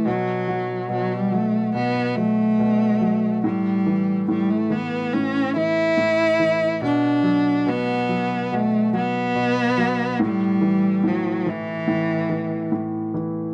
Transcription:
X:1
M:4/4
L:1/16
Q:1/4=71
K:Bm
V:1 name="Cello"
F,4 F, G, A,2 B,2 A,6 | G,4 G, A, B,2 C2 E6 | D4 B,4 A,2 B,6 | G,4 F,2 E,6 z4 |]
V:2 name="Grand piano" clef=bass
B,,2 F,2 B,,2 F,2 B,,2 F,2 B,,2 F,2 | A,,2 E,2 A,,2 E,2 A,,2 E,2 A,,2 E,2 | B,,2 F,2 B,,2 F,2 B,,2 F,2 B,,2 F,2 | A,,2 E,2 A,,2 E,2 A,,2 E,2 A,,2 E,2 |]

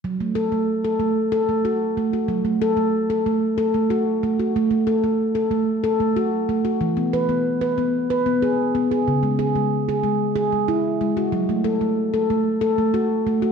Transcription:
X:1
M:7/8
L:1/16
Q:1/4=93
K:F#m
V:1 name="Handpan"
z A, A A,2 A A,2 A A, F2 A, F | z A, A A,2 A A,2 A A, F2 A, F | z A, A A,2 A A,2 A A, F2 A, F | z B, B B,2 B B,2 B B, G2 B, G |
z G, G G,2 G G,2 G G, E2 G, F | z A, A A,2 A A,2 A A, F2 A, F |]
V:2 name="Handpan" clef=bass
F,12- F,2 | F,12- F,2 | A,12- A,2 | E,12- E,2 |
C,12- C,2 | F,12- F,2 |]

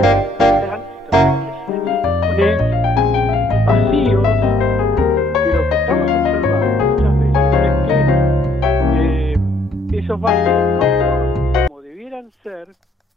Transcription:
X:1
M:4/4
L:1/8
Q:1/4=164
K:Fm
V:1 name="Vibraphone"
[=dfg] z [dfg] z3 [_f_gb] z | z8 | z8 | z8 |
z8 | z8 | z8 | z8 |]
V:2 name="Grand piano"
[=DFG] z [DFG] z3 [_D_F_G] z | z2 f =d e _d (3e f g | a g [=ef] _e =e G =B e | e c A B c d c e |
d f e d c A z2 | [Adfa] [Fcdf]2 [Ee] [Fcdf]3 [Gd=eg]- | [Gd=eg] z6 z | [Aefa] [FAcf]2 [EAce] [FAcf]3 [_Gce_g] |]
V:3 name="Grand piano"
z8 | z [G,A,E] z6 | [D,A,C]3 z [^C,^F,G,=B,]4 | [G,B,C]3 [G,B,C] z4 |
[_G,DF]4 [B,C_G]4 | z [C,F,E]3 [F,CE] z3 | [=E,B,D] z6 z | [A,EG]3 z4 z |]
V:4 name="Tenor saxophone"
B, z B, z3 B, z | z8 | z8 | z8 |
z8 | z8 | z8 | z8 |]
V:5 name="Upright bass" clef=bass
G,,, z G,,, z3 _G,,, z | z3 F,,3 B,,,2- | B,,,3 =A,,,2 A,,, _A,,,2- | A,,,3 E,,3 E,,2- |
E,,3 A,,,2 C,, D,,2- | D,,3 D,,3 C,,2- | C,,3 G,,2 G,, F,,2- | F,,3 C,,3 C,,2 |]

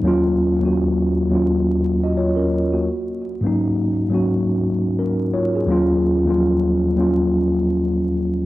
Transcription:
X:1
M:4/4
L:1/16
Q:"Swing 16ths" 1/4=85
K:Ebm
V:1 name="Tine electric piano"
z8 z3 [Ge] [Fd] [DB]2 [B,G]- | [B,G] z8 z3 [DB]2 [Fd] A- | A z12 z3 |]
V:2 name="Tine electric piano"
[E,,G,B,DF]2 z [E,,G,B,DG]3 z [E,,G,B,DF]6 z3 | z3 [A,,G,B,DE]3 z [A,,G,B,DG]2 z6 z | [E,,G,B,DF]2 z [E,,F,G,B,DF]3 z [E,,G,B,DF]6 z3 |]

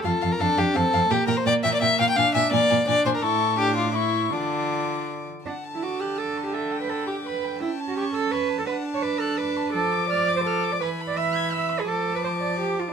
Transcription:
X:1
M:3/4
L:1/16
Q:1/4=168
K:Dm
V:1 name="Violin"
f2 f2 f2 f2 f2 f2 | g2 g2 g2 g2 g2 g2 | _a2 a2 a2 a2 a2 a2 | ^c'4 d'4 c'4 |
d'8- d'2 z2 | [K:D] a12 | g12 | a12- |
a12 | [K:Ddor] d'12 | b12 | d'12 |]
V:2 name="Violin"
A3 B A2 G2 A4 | G2 B c d2 e d e2 f g | f2 e2 d4 d2 c B | A4 G2 F2 E4 |
D8 z4 | [K:D] f2 a2 d'2 f'2 d'2 a2 | e2 g2 b2 d'2 b2 g2 | g2 a2 c'2 e'2 c'2 a2 |
f2 a2 d'2 f'2 d'2 a2 | [K:Ddor] a2 d'2 f'2 a'2 f'2 d'2 | ^g2 b2 e'2 ^g'2 e'2 b2 | a12 |]
V:3 name="Cello"
F,,2 F,,2 F,,2 F,,2 F,,2 F,,2 | B,,2 B,,2 B,,2 B,,2 B,,2 B,,2 | B,,2 B,,2 B,,2 B,,2 B,,2 B,,2 | A,,12 |
D,8- D,2 z2 | [K:D] D3 E F2 G2 A3 G | A3 B A2 G2 B4 | E3 F G2 A2 B3 A |
B3 c B2 A2 B4 | [K:Ddor] A4 d3 c A3 d | B3 d e4 e3 ^G | A3 B c2 d2 G2 F D |]
V:4 name="Viola"
F4 D4 C4 | B,12 | D4 B,4 D4 | E4 D4 E4 |
F8- F2 z2 | [K:D] D,12- | D,12 | C12 |
D12 | [K:Ddor] F,12 | E,12 | F,12 |]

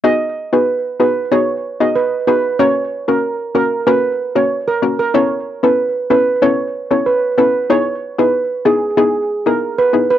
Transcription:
X:1
M:4/4
L:1/16
Q:1/4=94
K:B
V:1 name="Steel pan"
d z2 B z2 B z c z2 d B z B z | c z2 A z2 A z B z2 c z A z A | c z2 B z2 B z c z2 c B z B z | c z2 B z2 G z G z2 A z B z B |]
V:2 name="Synth pluck"
[B,DFG]3 [B,DFG]3 [B,DFG]2 [B,DFG] z2 [B,DFG] z2 [B,DFG] z | [A,CFA]3 [A,CFA]3 [A,CFA]2 [A,CFA] z2 [A,CFA] z2 [A,CFA] z | [B,CE=A]3 [B,CEA]3 [B,CEA]2 [B,CEA] z2 [B,CEA] z2 [B,CEA] z | [B,DEG]3 [B,DEG]3 [B,DEG]2 [B,DEG] z2 [B,DEG] z2 [B,DEG] z |]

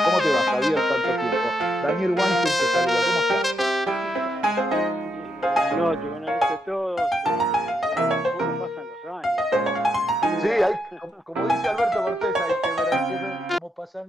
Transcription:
X:1
M:4/4
L:1/16
Q:1/4=212
K:Fm
V:1 name="Trumpet"
e2 c6 c2 B6 | =A8- A2 z4 B2- | B2 c6 B8 | c2 G4 =E8 z2 |
z16 | z16 | z16 | z16 |
z16 | z16 | z16 | z12 z2 F2 |]
V:2 name="Upright piano"
[A,Aa]4 [Cce]2 [A,Aa]4 [Cce]4 [F,Ff]2- | [F,Ff]2 [=A,=Ac]4 [F,Ff]4 [A,Ac]4 [F,Ff]2 | [F,Ff]4 [B,Bc]2 [F,Ff]4 [B,Bc]4 [G,Gg]2- | [G,Gg]2 [Cc=e]4 [G,Gg]4 [Cce]4 [A,Aa]2 |
[CFAc]2 [EAce]2 z8 [FAcf]2 [Aefa]2 | z8 [FBdf]2 [Adfa]2 z4 | z2 f2 g2 =a2 b2 _a2 f2 e2 | [e=e]2 d2 c2 B8- B2 |
z2 f2 e2 c2 (3d2 f2 a2 c'2 b2 | a12 z4 | z2 a2 g2 f2 =e2 G2 B2 d2 | c2 d2 e2 g8- g z |]
V:3 name="Upright piano" clef=bass
z16 | z16 | z16 | z16 |
z2 [F,A,]12- [F,A,]2 | [B,,A,D]6 z8 z2 | z6 [G,,F,B,]6 z4 | [C,=E,B,]2 z4 [C,E,B,]2 z8 |
z6 [B,,A,D]8- [B,,A,D]2 | [F,A,E]2 z12 z2 | [C,B,=E]2 z12 z2 | z6 [D,CF]8- [D,CF]2 |]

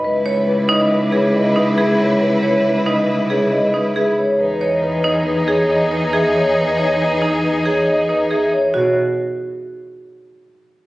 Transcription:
X:1
M:5/4
L:1/8
Q:1/4=138
K:B
V:1 name="Vibraphone"
B c B d B c d B e c | B c B d B c d B e c | B c B d B c d B e c | B c B d B c d B e c |
c z8 z |]
V:2 name="Marimba"
z c z D z G z D G z | z c z D z G z D G z | z c z D z G z D G z | z c z D z G z D G z |
F z8 z |]
V:3 name="Violin section"
[EB]8- [EB]2- | [EB]8- [EB] z | [DG]8- [DG]2- | [DG]8- [DG] z |
z8 z2 |]
V:4 name="French horn"
E8- E2- | E8- E z | D8- D2- | D8- D z |
z8 z2 |]
V:5 name="Cello" clef=bass
C,,8- C,,2- | C,,8- C,,2 | E,,8- E,,2- | E,,8- E,,2 |
B,, z8 z |]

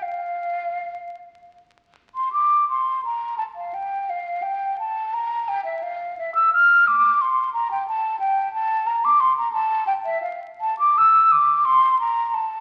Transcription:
X:1
M:6/8
L:1/16
Q:3/8=58
K:F
V:1 name="Flute"
f6 z4 z c' | d'2 c'2 b2 a f g2 f2 | g2 a2 b2 g e f2 e e' | f'2 d'2 c'2 b g a2 g2 |
a2 b d' c' b a2 g e f z | a d' e'2 d'2 c'2 b2 a2 |]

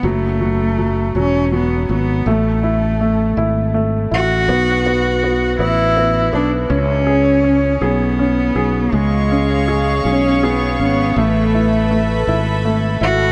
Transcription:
X:1
M:6/8
L:1/8
Q:3/8=54
K:F#m
V:1 name="String section"
z6 | z6 | z6 | z6 |
[Gc^ec']6 | [ABeb]6 |]
V:2 name="Cello"
A,3 C B, B, | A,4 z F- | F3 E2 D | C3 B,3 |
G,3 C B, B, | A,4 z F |]
V:3 name="Grand piano"
F, F, F, F, F, F, | A, E A, E A, E | B, B, B, B, B, B, | C G C G C G |
G, C G C G C | A, E A, E A, E |]
V:4 name="Fretless electric bass" clef=bass
F,,,3 E,,,2 G,,, | A,,,3 G,,,2 A,,, | B,,,3 A,,,2 B,,, | C,,3 B,,,2 B,,, |
C,,3 B,,,2 G,,, | A,,,3 G,,,2 G,,, |]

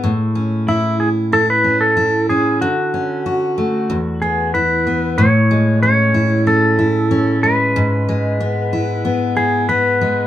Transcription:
X:1
M:4/4
L:1/16
Q:1/4=93
K:A
V:1 name="Electric slide guitar"
z4 E2 G2 A B2 A3 G2 | F8- F2 G2 B4 | c4 c4 A6 B2- | B8- B2 G2 B4 |]
V:2 name="Steel-string acoustic guitar"
A,,2 C2 E4 E2 C2 E2 C2 | D,2 C2 F2 A,2 E,,2 B,2 E2 B,2 | A,,2 G,2 C2 E2 C2 E2 C2 G,2 | G,,2 G,2 B,2 E2 B,2 E2 B,2 G,2 |]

